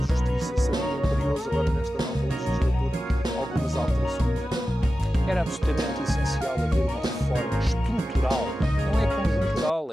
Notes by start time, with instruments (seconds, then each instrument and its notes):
0.09 fingered electric bass B1, tonewheel organ F#3 A#3 C#4 D#4, clean electric guitar F#3 C#4 D#4 A#4, analog synth lead B4, string machine C#5 A#5 D#6, kick, closed hi-hat
0.26 closed hi-hat
0.40 tonewheel organ F#3 A#3 C#4 D#4, closed hi-hat, high conga
0.57 tonewheel organ F#3 A#3 C#4 D#4, muted clean electric guitar stroke, muted fingered electric bass stroke, kick, closed hi-hat
0.72 clean electric guitar F#3 C#4 D#4 A#4, analog synth lead C#5, snare, closed hi-hat
1.03 fingered electric bass C#2, kick, snare, open hi-hat, high conga, low conga
1.20 clean electric guitar F#3 C#4 D#4 A#4, closed hi-hat
1.35 analog synth lead A#4, muted clean electric guitar stroke, closed hi-hat
1.51 fingered electric bass D#2, clean electric guitar F#3 C#4 D#4 A#4, closed hi-hat
1.66 muted clean electric guitar stroke, kick, closed hi-hat, muted conga, high conga
1.83 muted clean electric guitar stroke, closed hi-hat
1.98 muted clean electric guitar stroke, muted fingered electric bass stroke, snare, closed hi-hat, muted conga, high conga
2.15 fingered electric bass C#2, muted clean electric guitar stroke, closed hi-hat
2.29 tonewheel organ F#3 A#3 C#4 D#4, clean electric guitar F#3 C#4 D#4 A#4, closed hi-hat, low conga
2.46 fingered electric bass A#1, clean electric guitar F#3 C#4 D#4 A#4, closed hi-hat
2.61 fingered electric bass B1, clean electric guitar F3 C4 D4 A4, string machine G#5, kick, closed hi-hat
2.73 clean electric guitar F#3 C#4 D#4 A#4
2.93 tonewheel organ F#3 A#3 C#4 F4, closed hi-hat, high conga
3.10 muted clean electric guitar stroke, muted fingered electric bass stroke, kick, closed hi-hat
3.24 clean electric guitar F#3 C#4 D#4 A#4, snare, closed hi-hat
3.41 tonewheel organ F#3 A#3 C#4 D#4, closed hi-hat
3.51 analog synth lead F#5
3.56 fingered electric bass D#2, analog synth lead D#5, muted clean electric guitar stroke, open hi-hat, muted conga, high conga, low conga
3.72 tonewheel organ F#3 A#3 C#4 D#4, clean electric guitar F#3 C#4 D#4 A#4, snare, closed hi-hat
3.88 fingered electric bass B1, analog synth lead C#5, muted clean electric guitar stroke, kick, closed hi-hat
4.05 clean electric guitar F#3 C#4 D#4 A#4
4.19 fingered electric bass B2, analog synth lead A#4, muted clean electric guitar stroke, kick, closed hi-hat, muted conga, high conga
4.35 analog synth lead B4, muted clean electric guitar stroke, closed hi-hat
4.50 muted clean electric guitar stroke, muted fingered electric bass stroke, snare, closed hi-hat, high conga
4.67 fingered electric bass B1, muted clean electric guitar stroke
4.81 clean electric guitar F#3 C#4 D#4 A#4, kick, closed hi-hat, low conga
4.98 fingered electric bass G#1, clean electric guitar F#3 C#4 D#4 A#4, closed hi-hat
5.14 fingered electric bass A#1, clean electric guitar G#3 C#4 F4 A#4, tonewheel organ G#3 C4 C#4 F4, string machine A#4 C#6, kick, closed hi-hat, muted conga
5.32 closed hi-hat
5.45 tonewheel organ G#3 C4 C#4 F4, closed hi-hat, high conga
5.62 tonewheel organ G#3 C4 C#4 D#4, muted clean electric guitar stroke, muted fingered electric bass stroke, kick, closed hi-hat
5.77 clean electric guitar G#3 C#4 F4 A#4, snare, closed hi-hat, tambourine, muted conga
6.08 fingered electric bass C#2, analog synth lead G#5, muted clean electric guitar stroke, kick, open hi-hat, high conga, low conga
6.24 clean electric guitar G#3 C#4 F4 A#4, closed hi-hat
6.40 analog synth lead F5, muted fingered electric bass stroke, closed hi-hat, muted conga
6.57 fingered electric bass D#2, muted clean electric guitar stroke, closed hi-hat
6.72 analog synth lead C#5, kick, closed hi-hat, high conga
6.88 clean electric guitar G#3 C#4 F4 A#4, analog synth lead D#5, closed hi-hat
7.03 muted clean electric guitar stroke, muted fingered electric bass stroke, snare, closed hi-hat, tambourine, high conga
7.20 fingered electric bass C#2, muted clean electric guitar stroke, closed hi-hat
7.34 tonewheel organ G#3 C4 C#4 F4, clean electric guitar G#3 C#4 F4 A#4, closed hi-hat, muted conga, low conga
7.52 fingered electric bass G#1, clean electric guitar G#3 C#4 F4 A#4, closed hi-hat
7.66 fingered electric bass A#1, clean electric guitar G#3 C#4 F4 A#4, kick, closed hi-hat, muted conga
7.84 closed hi-hat
7.97 tonewheel organ G#3 C4 C#4 F4, closed hi-hat, muted conga, high conga
8.15 muted clean electric guitar stroke, muted fingered electric bass stroke, kick, closed hi-hat
8.30 clean electric guitar G#3 C#4 F4 A#4, snare, closed hi-hat, tambourine
8.45 tonewheel organ G#3 C4 C#4 F4, closed hi-hat
8.60 fingered electric bass C#2, analog synth lead D#5, muted clean electric guitar stroke, kick, snare, open hi-hat, muted conga, high conga, low conga
8.77 tonewheel organ G#3 A#3 C#4 G#4, clean electric guitar G#3 C#4 F4 A#4, closed hi-hat
8.93 fingered electric bass G#1, clean electric guitar G#3 C#4 F4 A#4, analog synth lead C#5, kick, closed hi-hat, muted conga
9.10 horn section A#3 C#4 G#4 C#5, closed hi-hat
9.25 fingered electric bass G#2, analog synth lead C#5, kick, closed hi-hat, muted conga, high conga
9.41 fingered electric bass G#1, horn section A#3 C#4 G#4 C#5, muted clean electric guitar stroke, closed hi-hat
9.56 muted clean electric guitar stroke, snare, closed hi-hat, tambourine, high conga